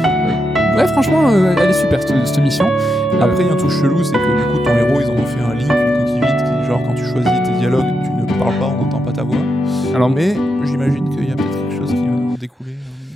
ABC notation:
X:1
M:4/4
L:1/16
Q:1/4=58
K:D
V:1 name="Grand piano"
f2 e4 d4 c6 | B2 d4 d2 e4 f3 z | z16 |]
V:2 name="Nylon-string guitar"
[D,F,A,DE]4 [D,F,A,DE]2 [A,DE]2 [F,A,DE]4 [D,F,A,DE]2 [A,DE]2 | [D,B,DF]4 [D,B,DF]2 [B,DF]2 [D,B,DF]4 [D,B,DF]2 [B,DF]2 | [G,,D,G,B,DG]4 [G,,D,G,B,DG]2 [G,B,DG]2 [G,B,DG]4 [G,,D,G,B,DG]2 [G,B,DG]2 |]
V:3 name="Felt piano" clef=bass
D,,2 A,,2 D,2 A,2 D,2 A,,2 F,2 D,2 | D,,2 B,,2 D,2 B,2 D,2 B,,2 F,2 D,2 | G,,2 D,2 B,2 G2 B,2 D,2 D2 B,2 |]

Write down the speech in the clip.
euh, ouais, franchement, euh, elle est super cette, cette mission. Euh, Après, il y a un truc chelou, c'est que du coup, ton héros, ils en ont fait un link, une coquille vide, qui, genre, quand tu choisis tes dialogues, tu ne parles pas, on n'entend pas ta voix. alors, Mais j'imagine qu'il y a peut-être quelque chose qui va en découler.